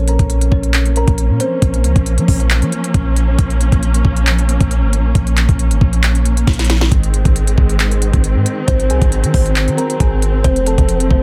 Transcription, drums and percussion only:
0.08 closed hi-hat
0.19 kick, closed hi-hat
0.30 closed hi-hat
0.41 closed hi-hat
0.52 kick
0.63 closed hi-hat
0.74 clap, closed hi-hat
0.86 closed hi-hat
0.96 closed hi-hat
1.08 kick, closed hi-hat
1.18 closed hi-hat
1.40 closed hi-hat
1.62 kick, closed hi-hat
1.74 closed hi-hat
1.84 closed hi-hat
1.96 kick, closed hi-hat
2.06 closed hi-hat
2.18 closed hi-hat
2.28 kick, open hi-hat
2.40 closed hi-hat
2.50 clap, closed hi-hat
2.62 closed hi-hat
2.72 closed hi-hat
2.84 closed hi-hat
2.94 kick, closed hi-hat
3.16 closed hi-hat
3.39 kick, closed hi-hat
3.50 closed hi-hat
3.61 closed hi-hat
3.72 kick, closed hi-hat
3.83 closed hi-hat
3.94 closed hi-hat
4.05 kick
4.16 closed hi-hat
4.27 clap, closed hi-hat
4.39 closed hi-hat
4.49 closed hi-hat
4.61 kick, closed hi-hat
4.71 closed hi-hat
4.93 closed hi-hat
5.15 kick, closed hi-hat
5.27 closed hi-hat
5.37 clap, closed hi-hat
5.49 kick, closed hi-hat
5.59 closed hi-hat
5.71 closed hi-hat
5.81 kick
5.93 closed hi-hat
6.03 clap, closed hi-hat
6.15 closed hi-hat
6.25 closed hi-hat
6.37 closed hi-hat
6.47 kick, snare, closed hi-hat
6.53 closed hi-hat
6.59 snare, closed hi-hat
6.64 closed hi-hat
6.70 snare, closed hi-hat
6.81 snare
6.92 kick, closed hi-hat
7.03 closed hi-hat
7.14 closed hi-hat
7.25 kick, closed hi-hat
7.36 closed hi-hat
7.47 closed hi-hat
7.58 kick
7.69 closed hi-hat
7.80 clap, closed hi-hat
7.91 closed hi-hat
8.02 closed hi-hat
8.13 kick, closed hi-hat
8.24 closed hi-hat
8.46 closed hi-hat
8.68 kick, closed hi-hat
8.80 closed hi-hat
8.90 closed hi-hat
9.02 kick, closed hi-hat
9.12 closed hi-hat
9.24 closed hi-hat
9.34 kick, open hi-hat
9.46 closed hi-hat
9.56 clap, closed hi-hat
9.68 closed hi-hat
9.78 closed hi-hat
9.90 closed hi-hat
10.00 kick, closed hi-hat
10.22 closed hi-hat
10.44 kick, closed hi-hat
10.56 closed hi-hat
10.66 closed hi-hat
10.78 kick, closed hi-hat
10.89 closed hi-hat
11.00 closed hi-hat
11.11 kick

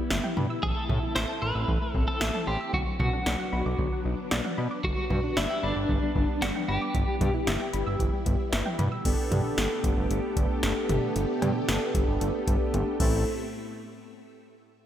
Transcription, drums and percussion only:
0.10 snare
0.24 mid tom
0.37 mid tom
0.63 kick
0.89 kick, mid tom
1.16 snare
1.68 kick
1.95 kick
2.21 snare
2.34 mid tom
2.74 kick
3.00 kick, mid tom
3.26 snare
3.79 kick
4.31 snare
4.45 mid tom
4.84 kick
5.10 kick, mid tom
5.37 snare
5.89 kick
6.16 kick
6.42 snare
6.55 mid tom
6.95 kick, closed hi-hat
7.21 kick, closed hi-hat, mid tom
7.47 snare, closed hi-hat
7.74 closed hi-hat
8.00 kick, closed hi-hat
8.26 kick, closed hi-hat
8.53 snare, closed hi-hat
8.66 mid tom
8.79 closed hi-hat, mid tom
9.05 kick, closed hi-hat, crash
9.32 closed hi-hat, mid tom
9.58 snare, closed hi-hat
9.84 kick, closed hi-hat
10.11 closed hi-hat
10.37 kick, closed hi-hat
10.63 snare, closed hi-hat
10.89 closed hi-hat, mid tom
11.16 closed hi-hat
11.42 closed hi-hat, mid tom, cowbell
11.69 snare, closed hi-hat
11.95 kick, closed hi-hat
12.21 closed hi-hat
12.47 kick, closed hi-hat
12.74 closed hi-hat, high tom
13.00 kick, crash

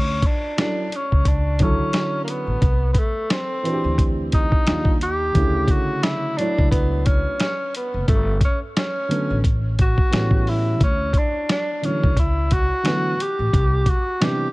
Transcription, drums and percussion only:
0.22 kick, closed hi-hat
0.58 snare, closed hi-hat
0.92 closed hi-hat
1.12 kick
1.25 kick, closed hi-hat
1.59 kick, closed hi-hat
1.93 snare, closed hi-hat
2.28 closed hi-hat
2.62 kick, closed hi-hat
2.95 kick, closed hi-hat
3.30 snare, closed hi-hat
3.65 closed hi-hat
3.98 kick, closed hi-hat
4.32 kick, closed hi-hat
4.52 kick
4.67 snare, closed hi-hat
4.85 kick
5.01 closed hi-hat
5.35 kick, closed hi-hat
5.68 kick, closed hi-hat
6.03 snare, closed hi-hat
6.38 closed hi-hat
6.58 kick
6.71 kick, closed hi-hat
7.06 kick, closed hi-hat
7.40 snare, closed hi-hat
7.75 closed hi-hat
8.08 kick, closed hi-hat
8.41 kick, closed hi-hat
8.77 snare, closed hi-hat
9.11 closed hi-hat
9.44 kick, closed hi-hat
9.79 kick, closed hi-hat
9.98 kick
10.13 snare, closed hi-hat
10.31 kick
10.47 open hi-hat
10.81 kick, closed hi-hat
11.13 kick, closed hi-hat
11.49 snare, closed hi-hat
11.83 closed hi-hat
12.03 kick
12.17 kick, closed hi-hat
12.51 kick, closed hi-hat
12.85 snare, closed hi-hat
13.20 closed hi-hat
13.53 kick, closed hi-hat
13.86 kick, closed hi-hat
14.21 snare, closed hi-hat

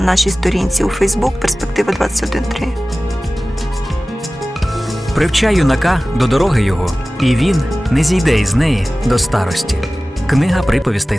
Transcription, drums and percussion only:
0.27 low conga, shaker
0.46 shaker
0.60 kick, shaker
0.79 high conga
0.94 cross-stick, high bongo, shaker
1.12 shaker
1.26 kick, shaker
1.45 low conga
1.60 shaker
1.78 high bongo, shaker
1.92 kick, cross-stick, shaker
2.10 high conga
2.26 shaker
2.44 high conga, shaker
2.58 kick, shaker
2.92 low conga, shaker
3.10 shaker
3.24 kick, shaker
3.43 high conga
3.57 high bongo, shaker
3.76 shaker
3.90 kick, shaker
4.08 high conga
4.23 high bongo, low conga, shaker
4.42 shaker
4.56 kick, cross-stick, shaker
4.75 high bongo
4.88 high conga, shaker
5.07 low conga, shaker
5.22 kick, shaker
5.55 low conga, shaker
5.73 shaker
5.88 kick, shaker
6.05 high conga
6.21 cross-stick, high bongo, shaker
6.39 shaker
6.54 kick, shaker
6.72 low conga
6.87 shaker
7.05 high bongo, shaker
7.19 kick, cross-stick, shaker
7.38 high conga
7.53 shaker
7.71 high conga, shaker
7.85 kick, shaker
8.19 low conga, shaker
8.37 shaker
8.51 kick, shaker
8.70 high conga
8.85 high bongo, shaker
9.03 shaker
9.17 kick, shaker
9.36 high conga
9.50 high bongo, low conga, shaker
9.69 shaker
9.83 kick, cross-stick, shaker
10.01 high bongo
10.16 high conga, shaker
10.34 low conga, shaker
10.49 kick, shaker

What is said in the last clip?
нашій сторінці у Фейсбук. Перспектива 21.3. Привчай юнака до дороги його, і він не зійде із неї до старості. Книга приповістей